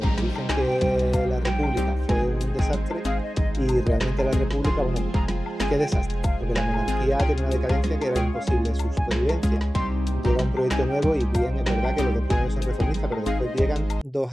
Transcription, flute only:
0, 0, Header, 1, 2, 480
1, 0, Start_track
1, 0, Tempo, 638298
1, 1572, Time_signature, 4, 2, 24, 8
1, 10539, End_track
2, 0, Start_track
2, 0, Title_t, "Flute"
2, 0, Program_c, 0, 73
2, 29, Note_on_c, 0, 82, 72
2, 100, Note_off_c, 0, 82, 0
2, 372, Note_on_c, 0, 80, 79
2, 463, Note_off_c, 0, 80, 0
2, 507, Note_on_c, 0, 79, 87
2, 579, Note_off_c, 0, 79, 0
2, 613, Note_on_c, 0, 79, 75
2, 704, Note_off_c, 0, 79, 0
2, 853, Note_on_c, 0, 77, 76
2, 944, Note_off_c, 0, 77, 0
2, 1092, Note_on_c, 0, 79, 86
2, 1444, Note_off_c, 0, 79, 0
2, 1574, Note_on_c, 0, 80, 105
2, 1665, Note_off_c, 0, 80, 0
2, 1949, Note_on_c, 0, 79, 85
2, 2020, Note_off_c, 0, 79, 0
2, 2297, Note_on_c, 0, 77, 83
2, 2387, Note_off_c, 0, 77, 0
2, 2429, Note_on_c, 0, 75, 82
2, 2500, Note_off_c, 0, 75, 0
2, 2534, Note_on_c, 0, 75, 91
2, 2625, Note_off_c, 0, 75, 0
2, 2909, Note_on_c, 0, 75, 73
2, 2980, Note_off_c, 0, 75, 0
2, 3496, Note_on_c, 0, 84, 101
2, 3586, Note_off_c, 0, 84, 0
2, 3868, Note_on_c, 0, 82, 74
2, 3939, Note_off_c, 0, 82, 0
2, 4215, Note_on_c, 0, 80, 84
2, 4305, Note_off_c, 0, 80, 0
2, 4349, Note_on_c, 0, 79, 84
2, 4420, Note_off_c, 0, 79, 0
2, 4453, Note_on_c, 0, 79, 77
2, 4544, Note_off_c, 0, 79, 0
2, 4692, Note_on_c, 0, 77, 74
2, 4784, Note_off_c, 0, 77, 0
2, 4932, Note_on_c, 0, 80, 87
2, 5284, Note_off_c, 0, 80, 0
2, 5412, Note_on_c, 0, 79, 105
2, 5503, Note_off_c, 0, 79, 0
2, 5787, Note_on_c, 0, 77, 90
2, 5858, Note_off_c, 0, 77, 0
2, 6132, Note_on_c, 0, 79, 90
2, 6224, Note_off_c, 0, 79, 0
2, 6268, Note_on_c, 0, 77, 79
2, 6339, Note_off_c, 0, 77, 0
2, 6371, Note_on_c, 0, 80, 89
2, 6463, Note_off_c, 0, 80, 0
2, 6747, Note_on_c, 0, 80, 71
2, 6819, Note_off_c, 0, 80, 0
2, 7332, Note_on_c, 0, 84, 102
2, 7424, Note_off_c, 0, 84, 0
2, 7708, Note_on_c, 0, 82, 70
2, 7779, Note_off_c, 0, 82, 0
2, 8054, Note_on_c, 0, 80, 85
2, 8145, Note_off_c, 0, 80, 0
2, 8188, Note_on_c, 0, 79, 87
2, 8260, Note_off_c, 0, 79, 0
2, 8295, Note_on_c, 0, 79, 76
2, 8385, Note_off_c, 0, 79, 0
2, 8533, Note_on_c, 0, 77, 75
2, 8624, Note_off_c, 0, 77, 0
2, 8774, Note_on_c, 0, 79, 85
2, 9125, Note_off_c, 0, 79, 0
2, 9252, Note_on_c, 0, 80, 106
2, 9343, Note_off_c, 0, 80, 0
2, 9628, Note_on_c, 0, 79, 90
2, 9700, Note_off_c, 0, 79, 0
2, 9972, Note_on_c, 0, 77, 84
2, 10063, Note_off_c, 0, 77, 0
2, 10105, Note_on_c, 0, 75, 85
2, 10177, Note_off_c, 0, 75, 0
2, 10213, Note_on_c, 0, 75, 91
2, 10304, Note_off_c, 0, 75, 0
2, 10539, End_track
0, 0, End_of_file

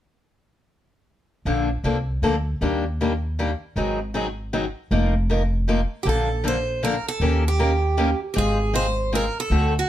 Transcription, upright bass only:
0, 0, Header, 1, 2, 480
1, 0, Start_track
1, 0, Key_signature, -2, "major"
1, 0, Tempo, 382897
1, 1833, Time_signature, 3, 2, 24, 8
1, 12397, End_track
2, 0, Start_track
2, 0, Title_t, "Upright bass"
2, 0, Program_c, 0, 32
2, 1822, Note_on_c, 0, 34, 65
2, 2211, Note_off_c, 0, 34, 0
2, 2301, Note_on_c, 0, 36, 64
2, 2714, Note_off_c, 0, 36, 0
2, 2783, Note_on_c, 0, 38, 61
2, 3196, Note_off_c, 0, 38, 0
2, 3272, Note_on_c, 0, 39, 69
2, 4425, Note_off_c, 0, 39, 0
2, 4710, Note_on_c, 0, 32, 66
2, 5864, Note_off_c, 0, 32, 0
2, 6153, Note_on_c, 0, 29, 72
2, 7306, Note_off_c, 0, 29, 0
2, 7589, Note_on_c, 0, 34, 69
2, 8743, Note_off_c, 0, 34, 0
2, 9025, Note_on_c, 0, 39, 71
2, 10181, Note_off_c, 0, 39, 0
2, 10486, Note_on_c, 0, 32, 72
2, 11634, Note_off_c, 0, 32, 0
2, 11911, Note_on_c, 0, 38, 71
2, 12296, Note_off_c, 0, 38, 0
2, 12397, End_track
0, 0, End_of_file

